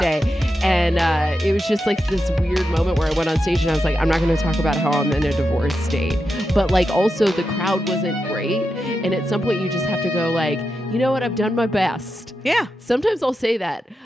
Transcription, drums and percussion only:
0.02 closed hi-hat
0.12 closed hi-hat
0.22 kick, closed hi-hat
0.42 kick, closed hi-hat, open hi-hat
0.48 closed hi-hat
0.55 closed hi-hat
0.61 closed hi-hat
1.00 clap, closed hi-hat
1.40 closed hi-hat
1.59 closed hi-hat
1.79 closed hi-hat
1.98 kick, closed hi-hat, open hi-hat
2.05 cross-stick, closed hi-hat
2.12 closed hi-hat
2.18 closed hi-hat
2.38 kick
2.57 clap, closed hi-hat
2.77 kick, closed hi-hat
2.96 kick, closed hi-hat
3.01 closed hi-hat
3.06 closed hi-hat
3.11 closed hi-hat
3.16 closed hi-hat
3.23 closed hi-hat
3.29 closed hi-hat
3.36 kick, closed hi-hat
3.55 kick, closed hi-hat, open hi-hat
3.62 closed hi-hat
3.68 closed hi-hat
3.75 closed hi-hat
4.14 clap, closed hi-hat
4.54 closed hi-hat
4.73 closed hi-hat
4.93 closed hi-hat
5.12 kick, closed hi-hat
5.22 cross-stick, closed hi-hat
5.31 closed hi-hat
5.71 clap, closed hi-hat
5.90 closed hi-hat
6.10 kick, closed hi-hat
6.30 closed hi-hat
6.40 closed hi-hat
6.49 kick, closed hi-hat
6.69 kick, closed hi-hat, open hi-hat
6.76 closed hi-hat
6.82 closed hi-hat
6.88 closed hi-hat
7.28 clap, closed hi-hat
7.67 closed hi-hat
7.87 closed hi-hat

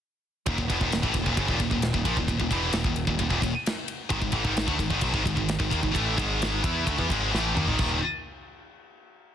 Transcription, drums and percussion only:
0.46 kick, ride
0.58 kick
0.70 kick, ride
0.81 kick
0.92 snare, ride
1.03 kick
1.14 kick, ride
1.26 kick
1.37 kick, ride
1.48 kick
1.60 kick, ride
1.71 kick
1.82 snare, ride
1.94 kick
2.05 kick, ride
2.17 kick
2.28 kick, ride
2.40 kick
2.51 kick, ride
2.73 snare, ride
2.84 kick
2.96 ride
3.07 kick
3.19 kick, ride
3.30 kick
3.42 kick, ride
3.66 snare, ride
3.88 ride
4.10 kick, ride
4.22 kick
4.32 kick, ride
4.45 kick
4.57 snare, ride
4.68 kick
4.79 kick, ride
4.90 kick
5.01 kick, ride
5.14 kick
5.26 kick, ride
5.37 kick
5.49 snare, ride
5.60 kick
5.71 kick, ride
5.83 kick
5.95 kick, ride
6.18 kick, ride
6.42 snare, ride
6.64 kick, ride
6.87 kick, ride
6.98 kick
7.10 kick, ride
7.34 snare
7.57 mid tom
7.68 floor tom
7.79 kick, crash

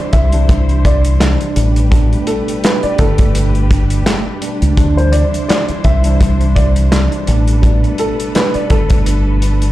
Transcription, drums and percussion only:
0.13 kick, closed hi-hat
0.32 closed hi-hat
0.49 kick, closed hi-hat
0.69 closed hi-hat
0.85 kick, closed hi-hat
1.05 closed hi-hat
1.20 snare, clap, closed hi-hat
1.41 closed hi-hat
1.56 closed hi-hat
1.76 closed hi-hat
1.92 kick, closed hi-hat
2.13 closed hi-hat
2.27 closed hi-hat
2.48 closed hi-hat
2.64 snare, clap, closed hi-hat
2.83 closed hi-hat
2.98 kick, closed hi-hat
3.18 kick, closed hi-hat
3.35 closed hi-hat
3.55 closed hi-hat
3.71 kick, closed hi-hat
3.90 closed hi-hat
4.06 snare, clap, closed hi-hat
4.42 closed hi-hat
4.62 closed hi-hat
4.77 kick, closed hi-hat
4.98 closed hi-hat
5.13 closed hi-hat
5.34 closed hi-hat
5.49 snare, clap, closed hi-hat
5.68 closed hi-hat
5.84 kick, closed hi-hat
6.04 closed hi-hat
6.21 kick, closed hi-hat
6.41 closed hi-hat
6.56 kick, closed hi-hat
6.76 closed hi-hat
6.92 snare, clap, closed hi-hat
7.12 closed hi-hat
7.27 closed hi-hat
7.48 closed hi-hat
7.63 kick, closed hi-hat
7.84 closed hi-hat
7.98 closed hi-hat
8.20 closed hi-hat
8.35 snare, clap, closed hi-hat
8.54 closed hi-hat
8.70 kick, closed hi-hat
8.90 kick, closed hi-hat
9.06 closed hi-hat
9.42 closed hi-hat
9.62 closed hi-hat

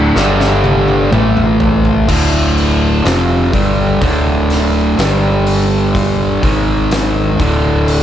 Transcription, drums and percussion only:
0.16 snare
0.41 snare
0.64 high tom
0.88 high tom
1.13 mid tom
1.37 mid tom
1.60 floor tom
1.85 floor tom
2.09 kick, crash
2.58 open hi-hat
3.05 snare, open hi-hat
3.53 kick, open hi-hat
4.02 kick, open hi-hat
4.50 snare, open hi-hat
4.99 snare, open hi-hat
5.47 open hi-hat
5.95 kick, open hi-hat
6.43 kick, open hi-hat
6.91 snare, open hi-hat
7.40 kick, open hi-hat
7.88 open hi-hat

